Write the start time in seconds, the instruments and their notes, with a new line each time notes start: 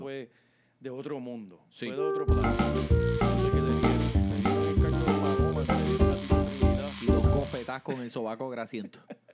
1.96 alto flute G4
2.26 fingered electric bass G1, alto flute G4, bombo low, high conga, long guiro
2.43 nylon-string guitar A#3 D4 G4, alto flute F4, bombo rim
2.59 fingered electric bass D2, nylon-string guitar A#3 D4 F4, bombo rim, high conga, short guiro
2.74 alto flute G4, short guiro
2.89 fingered electric bass A#1, alto flute A#4, bombo low, high conga, long guiro
3.21 fingered electric bass A#1, nylon-string guitar A#3 D4 G4, alto flute G4, bombo rim, high conga, short guiro
3.37 alto flute G4, short guiro
3.52 fingered electric bass D#2, bombo low, high conga, long guiro
3.67 nylon-string guitar A#3 D#4 G4
3.83 fingered electric bass A#1, nylon-string guitar A#3 D#4 A4, bombo rim, high conga, short guiro
3.99 short guiro
4.15 fingered electric bass G2, bombo low, high conga, long guiro
4.31 high conga
4.44 fingered electric bass G2, nylon-string guitar A#3 D#4 G4, alto flute G4, bombo rim, high conga, short guiro
4.61 high conga, short guiro
4.76 fingered electric bass C2, alto flute G4, bombo low, high conga, long guiro
4.92 nylon-string guitar C4 D#4 G4, alto flute F4
5.07 fingered electric bass G2, nylon-string guitar C4 D#4 A4, alto flute G4, bombo rim, high conga, short guiro
5.22 alto flute G4, short guiro
5.39 fingered electric bass D#2, bombo low, high conga, long guiro
5.55 alto flute A#4
5.68 fingered electric bass D#2, nylon-string guitar C4 D#4 G4, alto flute C5, bombo rim, high conga, short guiro
5.85 alto flute G4, high conga, short guiro
5.99 fingered electric bass G1, nylon-string guitar D4 F4 G4, alto flute G4, bombo low, high conga, long guiro
6.30 fingered electric bass G1, nylon-string guitar D4 F4 G4, alto flute G4, bombo low, high conga, long guiro
6.60 fingered electric bass G1, nylon-string guitar D4 F4 G4, alto flute G4, bombo low, high conga, long guiro
7.07 fingered electric bass G1, nylon-string guitar D4 F4 G4, alto flute G4, bombo low, high conga, long guiro
7.22 fingered electric bass G1, nylon-string guitar A#3 D4 G4, alto flute G4, bombo low, low conga, long guiro